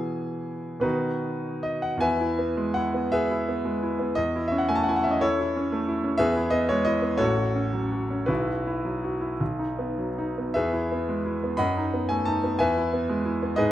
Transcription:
0.00 0.78 B2 soft
0.00 0.78 E3 soft
0.00 0.78 B3 soft
0.00 0.79 E4 soft
0.00 0.79 G#4 medium
0.00 0.82 G#5 medium
0.80 1.98 B2 soft
0.80 1.98 D#3 soft
0.80 1.99 B3 soft
0.80 1.61 D#4 medium
0.80 1.61 F#4 medium
0.80 1.64 B4 medium
1.63 1.84 D#5 medium
1.82 2.02 F#5 medium
1.97 4.11 E2 medium
1.97 2.71 B4 medium
1.97 2.75 G#5 medium
2.02 2.71 E5 medium
2.21 2.50 E4 soft
2.39 2.68 B3 soft
2.57 2.87 G#3 soft
2.74 3.05 E4 soft
2.74 3.11 F#5 medium
2.94 3.47 B3 soft
3.12 4.14 G#4 medium
3.12 4.14 B4 medium
3.12 4.17 E5 medium
3.31 3.59 E4 soft
3.49 3.76 B3 soft
3.65 3.93 G#3 soft
3.83 4.11 E4 soft
3.99 4.17 B3 soft
4.15 6.15 E2 medium
4.15 4.48 D#5 medium
4.36 4.63 E4 medium
4.48 4.80 C#4 soft
4.48 4.61 E5 medium
4.58 4.69 F#5 medium
4.68 4.98 A3 soft
4.68 4.77 G#5 medium
4.75 4.83 A5 medium
4.83 4.90 F#5 medium
4.89 5.16 E4 soft
4.89 4.97 G#5 medium
4.96 5.05 F#5 medium
5.04 5.55 C#4 soft
5.04 5.13 E5 medium
5.11 5.21 D#5 medium
5.21 5.39 E4 medium
5.21 5.53 A4 medium
5.21 5.55 C#5 medium
5.40 5.66 E4 medium
5.56 5.82 C#4 medium
5.72 5.97 A3 medium
5.88 6.13 E4 medium
6.04 6.20 C#4 medium
6.18 7.18 E2 medium
6.18 6.50 G#4 medium
6.18 6.50 B4 medium
6.18 6.52 E5 loud
6.36 6.63 E4 medium
6.50 6.79 B3 soft
6.50 6.68 D#5 medium
6.69 6.97 G#3 soft
6.69 6.86 C#5 medium
6.85 7.14 E4 soft
6.85 7.20 D#5 medium
7.02 7.20 B3 soft
7.18 8.25 A1 medium
7.18 7.36 F#4 medium
7.18 8.24 A4 medium
7.18 8.27 C#5 medium
7.37 7.66 F#4 soft
7.55 7.84 C#4 soft
7.73 8.03 F#3 soft
7.92 8.22 F#4 soft
8.10 8.29 C#4 soft
8.26 9.36 B1 medium
8.26 8.65 E4 medium
8.26 8.47 F#4 medium
8.26 10.16 B4 medium
8.49 8.78 F#4 soft
8.67 8.96 E4 soft
8.85 9.14 F#3 soft
9.04 9.33 F#4 soft
9.21 9.40 E4 soft
9.40 10.51 B1 soft
9.59 9.90 D#4 soft
9.79 10.10 B3 soft
9.98 10.29 F#3 soft
10.18 10.48 D#4 soft
10.38 10.55 B3 soft
10.54 11.57 E2 medium
10.54 11.55 G#4 medium
10.54 11.55 B4 medium
10.54 11.59 E5 medium
10.73 11.01 E4 soft
10.92 11.19 B3 soft
11.09 11.36 G#3 soft
11.26 11.52 E4 soft
11.44 11.60 B3 soft
11.57 12.56 F#2 medium
11.57 12.05 D#5 medium
11.57 12.06 F#5 medium
11.57 12.08 B5 medium
11.77 12.03 D#4 soft
11.94 12.20 B3 soft
12.09 12.36 A3 soft
12.09 12.26 G#5 medium
12.25 12.53 D#4 soft
12.25 12.59 A5 medium
12.44 12.60 B3 soft
12.59 13.55 E2 medium
12.59 13.54 B4 medium
12.59 13.54 E5 medium
12.59 13.57 G#5 medium
12.78 13.03 E4 soft
12.93 13.19 B3 soft
13.09 13.35 G#3 soft
13.25 13.51 E4 medium
13.43 13.58 B3 soft
13.56 13.71 G#2 medium
13.56 13.71 G#4 medium
13.56 13.71 B4 medium
13.56 13.71 D#5 medium

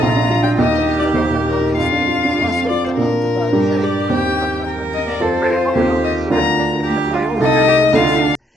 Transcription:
0.02 0.56 A#1 medium
0.02 0.60 F4 medium
0.02 0.43 A#5 medium
0.16 0.38 D4 soft
0.30 0.52 F4 soft
0.43 0.57 D4 soft
0.43 0.49 G5 medium
0.57 1.12 D#2 medium
0.57 1.77 G4 medium
0.57 0.99 D#5 medium
0.71 0.94 D#4 soft
0.86 1.09 G4 soft
0.99 1.24 D#4 soft
0.99 1.05 D5 medium
1.13 1.75 D#2 soft
1.13 1.22 C5 medium
1.29 1.55 A#2 soft
1.45 1.71 G4 soft
1.45 1.76 A#4 medium
1.61 1.77 D#4 soft
1.76 2.38 F2 soft
1.76 2.68 F4 soft
1.76 2.68 F5 medium
1.92 2.18 D4 soft
2.08 2.33 F4 soft
2.25 2.40 D4 soft
2.40 2.97 F2 soft
2.55 2.79 C4 soft
2.69 2.94 F4 soft
2.69 2.87 D5 medium
2.85 2.99 C4 soft
2.85 2.97 C5 soft
2.97 3.52 A#2 soft
2.97 3.51 D4 soft
2.97 3.53 F4 soft
2.97 3.85 A#4 medium
2.97 3.52 A#4 soft
3.52 4.08 G2 soft
3.52 4.08 D4 soft
3.52 4.08 G4 soft
3.52 4.63 G4 medium
3.52 4.09 A#4 soft
3.84 4.11 D5 medium
4.09 5.18 D#2 soft
4.09 5.18 C4 soft
4.09 5.18 G4 soft
4.09 5.18 C5 soft
4.09 4.66 G5 medium
4.67 5.23 A#4 medium
4.94 5.07 D#5 medium
5.09 5.23 D5 medium
5.19 5.74 F2 soft
5.19 5.74 C4 soft
5.19 5.74 F4 soft
5.19 5.75 A4 soft
5.19 5.52 A4 soft
5.19 6.03 C5 medium
5.50 5.76 F4 medium
5.75 6.29 D#2 soft
5.75 6.29 C4 soft
5.75 6.29 F4 soft
5.75 6.30 G4 medium
5.75 6.30 A4 soft
6.04 6.12 D#5 medium
6.30 7.36 D2 medium
6.30 7.37 D4 soft
6.30 7.37 F4 soft
6.30 6.39 F4 medium
6.30 7.37 A#4 soft
6.30 6.86 A#5 medium
6.59 6.67 D4 medium
6.85 7.15 G4 medium
7.14 7.42 F4 medium
7.39 7.92 C2 medium
7.39 7.92 A3 soft
7.39 7.93 D#4 soft
7.39 7.93 A4 soft
7.39 7.67 A4 medium
7.39 7.97 D#5 medium
7.68 7.76 G4 medium
7.93 8.35 D2 medium
7.93 8.35 A3 medium
7.93 8.35 D4 soft
7.93 8.23 F4 medium
7.93 8.35 A4 soft
7.93 8.35 F5 medium
8.22 8.35 D4 medium

